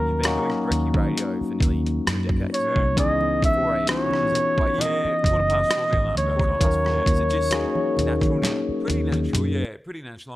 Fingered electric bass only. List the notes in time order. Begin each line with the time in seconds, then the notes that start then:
Already playing: D#2
0.71 D#2
0.95 D#3
1.41 muted fingered electric bass stroke
1.61 D#2
2.07 F#2
2.76 C2
2.98 C#2
5.05 muted fingered electric bass stroke
5.25 F#1
5.93 G#1
6.16 D2
6.61 D#2
7.07 D#2
7.98 D#2
8.22 D#3
8.69 muted fingered electric bass stroke
8.89 D#2
9.35 F#2